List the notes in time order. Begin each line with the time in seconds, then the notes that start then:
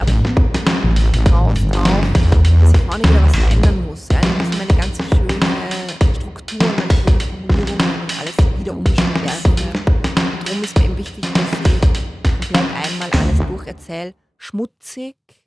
0.07 A1, closed hi-hat
0.25 snare
0.37 kick
0.54 snare, closed hi-hat
0.67 snare, closed hi-hat
0.84 A1
0.96 open hi-hat
1.13 A1, closed hi-hat
1.26 kick, closed hi-hat
1.56 G1, closed hi-hat
1.73 closed hi-hat
1.85 snare, closed hi-hat
2.03 snare
2.15 E2, kick, open hi-hat
2.32 kick, closed hi-hat
2.45 closed hi-hat
2.74 kick, snare, closed hi-hat
2.92 closed hi-hat
3.04 D2, snare, closed hi-hat
3.34 A1, open hi-hat
3.51 closed hi-hat
3.63 kick, closed hi-hat
4.10 kick, closed hi-hat
4.23 snare, closed hi-hat
4.40 snare
4.52 open hi-hat
4.70 kick, closed hi-hat
4.82 closed hi-hat
5.00 snare
5.12 kick
5.29 snare, closed hi-hat
5.42 snare, closed hi-hat
5.71 open hi-hat
5.89 closed hi-hat
6.01 kick, closed hi-hat
6.48 closed hi-hat
6.60 snare, closed hi-hat
6.78 snare
6.90 kick, open hi-hat
7.07 kick, closed hi-hat
7.20 closed hi-hat
7.49 kick, snare
7.54 snare
7.59 snare
7.63 snare
7.67 snare, closed hi-hat
7.70 snare
7.74 snare
7.77 snare
7.80 snare, closed hi-hat
8.09 open hi-hat
8.27 closed hi-hat
8.39 kick, closed hi-hat
8.86 kick, closed hi-hat
8.98 snare, closed hi-hat
9.16 snare
9.28 open hi-hat
9.45 kick, closed hi-hat
9.57 closed hi-hat
9.75 snare
9.87 kick
10.04 snare, closed hi-hat
10.17 snare, closed hi-hat
10.46 open hi-hat
10.64 closed hi-hat
10.76 kick, closed hi-hat
11.06 closed hi-hat
11.23 snare, closed hi-hat
11.35 snare, closed hi-hat
11.53 snare
11.65 kick, open hi-hat
11.82 kick, closed hi-hat
11.95 closed hi-hat
12.25 kick, snare, closed hi-hat
12.42 closed hi-hat
12.55 snare, closed hi-hat
12.84 open hi-hat
13.01 closed hi-hat
13.14 D2, snare, floor tom, open hi-hat